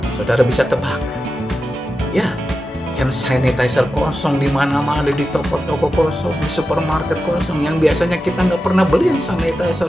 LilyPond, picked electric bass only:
\new Staff \with { instrumentName = "Picked electric bass" } { \clef bass \time 4/4 \key b \minor \tempo 4 = 122 b,,8 r16 b,8 r16 fis,8 r16 b,16 r16 a,16 b,8 r16 b,,16 | a,,8 a,,8 r8 e,8 r16 a,16 r16 e,16 a,16 r16 a,,16 cis,16 | d,8 r16 d8 r16 a,8 r16 d16 r16 d,16 e,8 e,,8 | fis,,8 fis,,8 r8 fis,,8 r16 fis,16 r16 d,16 ais,,16 e,16 r16 e,,16 |
b,,8 r16 b,8 r16 fis,8 r16 b,16 r16 b,,16 d,8 g,,8 | }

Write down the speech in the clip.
Saudara bisa tebak. Ya, hand sanitizer kosong di mana-mana di toko-toko kosong di supermarket kosong yang biasanya kita nggak pernah beli hand sanitizer